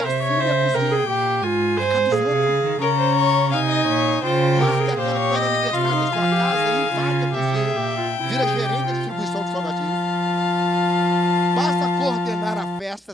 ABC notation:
X:1
M:4/4
L:1/16
Q:1/4=78
K:Fm
V:1 name="Violin"
=e4 g4 a4 f4 | b4 a4 g4 f2 e2 | c'2 a6 g8 | =a16 |]
V:2 name="Violin"
z16 | B c d2 f e d2 c2 B2 c d e2 | f8 =e4 g4 | f16 |]
V:3 name="Viola"
c d c2 B A G2 F2 c2 A4 | D4 E4 F2 G A G4 | F E F G A2 F2 G A G F =E A G F | F16 |]
V:4 name="Cello" clef=bass
C,2 D,2 C,2 B,,2 A,,2 G,, A,, B,, C, D, E, | D,4 C,2 B,,2 D,2 C,2 B,,4 | C,2 F,2 E,2 D,2 C,2 B,,2 C,4 | F,16 |]